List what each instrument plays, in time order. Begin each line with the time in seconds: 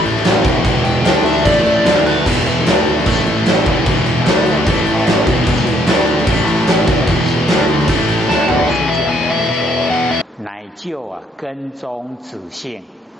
Already playing: picked electric bass A1, distorted electric guitar A2 E3 A3
0.06 crash
0.16 snare
0.24 snare, crash
0.44 picked electric bass E1, distorted electric guitar E2 B2 E3, kick, crash
0.64 picked electric bass E1, distorted electric guitar E2 B2 E3, kick, crash
0.84 lead electric guitar G5, crash
1.05 picked electric bass D2, distorted electric guitar D3 A3 D4, lead electric guitar G5, snare, crash
1.24 lead electric guitar E5, crash
1.37 snare
1.45 picked electric bass A1, distorted electric guitar A2 E3 A3, lead electric guitar D5, kick, crash
1.66 crash
1.86 picked electric bass D2, distorted electric guitar D3 A3 D4, snare, crash
2.06 lead electric guitar B4, crash
2.26 picked electric bass E1, distorted electric guitar E2 B2 E3, kick, crash
2.47 crash
2.66 picked electric bass D2, distorted electric guitar D3 A3 D4, snare, crash
2.87 crash
2.98 snare
3.06 picked electric bass A1, distorted electric guitar A2 E3 A3, kick, crash
3.27 crash
3.46 snare, crash
3.66 picked electric bass E1, distorted electric guitar E2 B2 E3, kick, crash
3.86 picked electric bass E1, distorted electric guitar E2 B2 E3, kick, crash
4.06 crash
4.26 picked electric bass D2, distorted electric guitar D3 A3 D4, snare, crash
4.46 crash
4.67 picked electric bass A1, distorted electric guitar A2 E3 A3, kick, crash
4.86 crash
4.98 snare
5.07 snare, crash
5.27 picked electric bass E1, distorted electric guitar E2 B2 E3, kick, crash
5.46 picked electric bass E1, distorted electric guitar E2 B2 E3, kick, crash
5.67 crash
5.87 picked electric bass D2, distorted electric guitar D3 A3 D4, snare, crash
6.07 crash
6.18 snare
6.27 picked electric bass A1, distorted electric guitar A2 E3 A3, kick, crash
6.47 crash
6.59 snare
6.67 snare, crash
6.88 picked electric bass E1, distorted electric guitar E2 B2 E3, kick, crash
7.07 picked electric bass E1, distorted electric guitar E2 B2 E3, kick, crash
7.28 crash
7.48 picked electric bass D2, distorted electric guitar D3 A3 D4, snare, crash
7.68 crash
7.78 snare
7.88 picked electric bass A1, distorted electric guitar A2 E3 A3, kick, crash
8.08 crash
8.19 snare
8.28 picked electric bass D2, distorted electric guitar D3 A3 D4, lead electric guitar A5, snare
8.48 lead electric guitar F#5, floor tom
8.68 distorted electric guitar E2 B2 E3, lead electric guitar G#5
8.88 lead electric guitar E5
9.08 distorted electric guitar E2 B2 E3, lead electric guitar G#5
9.29 distorted electric guitar E2 B2 E3, lead electric guitar E5
9.49 distorted electric guitar E2 B2 E3, lead electric guitar E5
9.90 distorted electric guitar E2 B2 E3, lead electric guitar F#5
10.09 distorted electric guitar E2 B2 E3, lead electric guitar E5